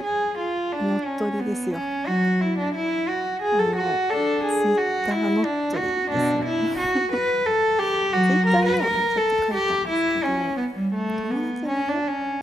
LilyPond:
\new Staff \with { instrumentName = "Cello" } { \time 6/8 \key fis \minor \tempo 4. = 59 gis'8 eis'8 d'8 cis'8 b8 cis'8 | <fis fis'>8 e'16 d'16 e'8 fis'8 gis'16 a'16 fis'8 | <d' a'>8 gis'8 fis'8 e'8 d'8 fis'8 | \key b \minor <b, d'>8 e'8 fis'8 b'8 a'8 g'8 |
<fis fis'>8 ais'16 b'16 ais'8 a'8 g'8 e'8 | cis'8 b16 g16 a8 b8 cis'16 d'16 cis'8 | }